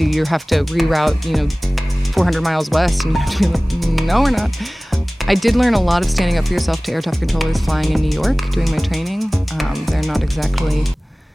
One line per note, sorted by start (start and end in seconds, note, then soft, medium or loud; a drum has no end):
0.13 open hi-hat medium
0.13 shaker soft
0.25 shaker soft
0.40 shaker soft
0.52 0.62 F#2 loud
0.52 kick medium
0.52 shaker medium
0.68 open hi-hat medium
0.68 shaker soft
0.80 0.90 F#1 medium
0.80 finger snap medium
0.80 shaker soft
0.95 open hi-hat soft
0.95 shaker soft
1.07 1.17 A#1 loud
1.07 kick loud
1.07 shaker medium
1.22 open hi-hat medium
1.22 shaker soft
1.34 1.54 F#1 medium
1.34 kick loud
1.34 shaker soft
1.50 open hi-hat soft
1.50 shaker soft
1.63 2.11 F#1 loud
1.63 shaker medium
1.78 finger snap medium
1.78 open hi-hat medium
1.78 shaker soft
1.90 shaker soft
2.05 open hi-hat soft
2.05 shaker soft
2.17 2.27 F#2 loud
2.17 kick loud
2.17 shaker medium
2.33 open hi-hat medium
2.33 shaker soft
2.45 shaker soft
2.60 shaker soft
2.72 kick medium
2.72 shaker medium
2.87 3.26 F#1 loud
2.87 open hi-hat medium
2.87 shaker soft
3.00 finger snap medium
3.00 shaker soft
3.15 kick loud
3.15 open hi-hat soft
3.15 low woodblock medium
3.15 shaker soft
3.27 3.37 C#2 medium
3.27 kick medium
3.27 shaker medium
3.43 3.51 C#2 medium
3.43 open hi-hat soft
3.43 shaker soft
3.54 3.74 D#1 medium
3.54 kick loud
3.54 shaker soft
3.70 open hi-hat soft
3.70 shaker soft
3.82 4.31 D#1 loud
3.82 shaker medium
3.98 finger snap medium
3.98 open hi-hat medium
3.98 shaker soft
4.10 shaker soft
4.25 open hi-hat soft
4.25 shaker soft
4.37 4.47 D#2 loud
4.37 kick loud
4.37 shaker medium
4.53 open hi-hat medium
4.53 shaker soft
4.65 shaker soft
4.81 shaker soft
4.92 5.03 D#2 loud
4.92 kick medium
4.92 shaker medium
5.08 open hi-hat soft
5.08 shaker soft
5.20 5.30 D#1 medium
5.20 finger snap medium
5.20 shaker soft
5.36 open hi-hat soft
5.36 shaker soft
5.48 5.58 G#1 loud
5.48 kick loud
5.48 shaker medium
5.63 open hi-hat medium
5.63 shaker soft
5.75 5.94 D#1 medium
5.75 kick loud
5.75 shaker soft
5.91 open hi-hat soft
5.91 shaker soft
6.03 6.51 D#1 loud
6.03 shaker medium
6.18 finger snap medium
6.18 open hi-hat medium
6.18 shaker soft
6.31 shaker soft
6.46 open hi-hat soft
6.46 shaker soft
6.58 6.68 D#2 loud
6.58 kick loud
6.58 shaker medium
6.73 open hi-hat medium
6.73 shaker soft
6.86 shaker soft
7.01 shaker soft
7.12 kick medium
7.12 shaker medium
7.28 7.67 D#1 loud
7.28 open hi-hat medium
7.28 shaker soft
7.41 finger snap medium
7.41 shaker soft
7.55 kick loud
7.55 open hi-hat soft
7.55 shaker soft
7.67 7.78 A#1 medium
7.67 kick medium
7.67 shaker medium
7.83 7.91 A#1 medium
7.83 open hi-hat medium
7.83 shaker soft
7.95 8.14 F#1 medium
7.95 kick loud
7.95 shaker soft
8.12 open hi-hat soft
8.12 shaker soft
8.23 8.71 F#1 loud
8.23 shaker medium
8.39 finger snap medium
8.39 open hi-hat medium
8.39 shaker soft
8.52 shaker soft
8.67 open hi-hat soft
8.67 shaker soft
8.78 8.88 F#2 loud
8.78 kick loud
8.78 shaker medium
8.94 open hi-hat medium
8.94 shaker soft
9.06 shaker soft
9.21 shaker soft
9.33 9.43 F#2 loud
9.33 kick medium
9.33 shaker medium
9.48 open hi-hat medium
9.48 shaker soft
9.60 9.70 F#1 medium
9.60 finger snap medium
9.60 shaker soft
9.75 open hi-hat soft
9.75 shaker soft
9.88 9.98 A#1 loud
9.88 kick loud
9.88 shaker medium
10.03 open hi-hat medium
10.03 shaker soft
10.15 10.35 F#1 loud
10.15 kick loud
10.15 shaker soft
10.30 open hi-hat soft
10.30 shaker soft
10.43 10.91 F#1 loud
10.43 shaker medium
10.58 finger snap medium
10.58 open hi-hat medium
10.58 shaker soft
10.70 shaker soft
10.86 open hi-hat soft
10.86 shaker soft